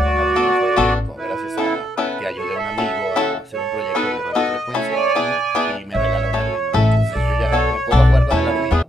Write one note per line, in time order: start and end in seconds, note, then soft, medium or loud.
0.00 0.49 D2 medium
0.00 0.93 F#4 medium
0.00 0.94 D5 loud
0.36 0.57 B3 medium
0.36 0.57 D4 soft
0.36 0.57 F#4 medium
0.36 0.57 A4 medium
0.76 1.04 A1 medium
0.76 0.97 B3 medium
0.76 0.98 D4 medium
0.76 0.98 F#4 medium
0.76 0.98 A4 medium
1.17 1.74 E4 medium
1.17 1.59 B4 medium
1.57 1.78 B3 medium
1.57 1.78 C#4 medium
1.57 1.78 E4 medium
1.57 1.95 A4 loud
1.57 1.78 A4 medium
1.96 2.18 B3 medium
1.96 2.18 C#4 medium
1.96 2.18 E4 medium
1.96 2.18 A4 medium
1.96 2.38 B4 medium
2.37 2.57 A4 medium
2.37 2.58 C#5 medium
2.56 3.33 A4 medium
2.56 3.32 E5 loud
2.78 2.97 C#4 medium
2.78 2.97 E4 soft
2.78 2.98 F#4 soft
2.78 2.98 A4 medium
3.16 3.36 C#4 medium
3.16 3.37 E4 medium
3.16 3.37 F#4 medium
3.16 3.37 A4 medium
3.53 4.12 A4 medium
3.53 3.96 C#5 medium
3.94 4.16 B3 medium
3.94 4.16 D#4 medium
3.94 4.16 F#4 medium
3.94 4.16 A4 medium
3.94 4.32 B4 loud
4.33 4.56 B3 medium
4.33 4.56 D#4 medium
4.33 4.56 F#4 medium
4.33 4.56 A4 medium
4.33 4.75 D#5 loud
4.73 5.07 A3 medium
4.73 5.07 C#4 medium
4.73 5.07 E4 medium
4.73 5.07 A4 medium
4.73 5.12 C#5 medium
4.73 4.95 E5 medium
4.93 5.71 D5 medium
4.93 5.70 G#5 loud
5.15 5.35 B3 medium
5.15 5.35 D4 medium
5.15 5.36 E4 soft
5.15 5.36 G#4 medium
5.55 5.75 B3 medium
5.55 5.75 D4 medium
5.55 5.76 E4 medium
5.55 5.76 G#4 medium
5.93 6.46 A1 medium
5.93 6.31 C#5 medium
5.93 6.35 E5 medium
6.32 6.54 A3 medium
6.32 6.54 C#4 soft
6.32 6.54 E4 medium
6.32 6.54 A4 medium
6.32 6.74 C#5 medium
6.72 7.00 A1 loud
6.72 6.94 A3 medium
6.72 6.94 C#4 medium
6.72 6.94 E4 medium
6.72 6.94 A4 medium
6.72 7.14 E5 medium
7.12 7.66 B1 medium
7.12 7.70 A4 medium
7.12 7.54 D5 medium
7.51 7.73 B3 medium
7.51 7.73 D4 soft
7.51 7.73 F#4 soft
7.51 7.73 A4 medium
7.51 7.93 C#5 loud
7.91 8.18 B1 loud
7.91 8.12 B3 medium
7.91 8.12 D4 medium
7.91 8.12 F#4 medium
7.91 8.12 A4 medium
7.91 8.33 D5 medium
8.31 8.58 E2 medium
8.31 8.63 A3 medium
8.31 8.63 C#4 medium
8.31 8.63 E4 medium
8.31 8.70 E4 medium
8.31 8.63 A4 medium
8.31 8.73 C#5 loud
8.70 8.83 E2 medium
8.70 8.83 B3 medium
8.70 8.83 D4 soft
8.70 8.83 E4 soft
8.70 8.83 G#4 medium
8.70 8.83 B4 medium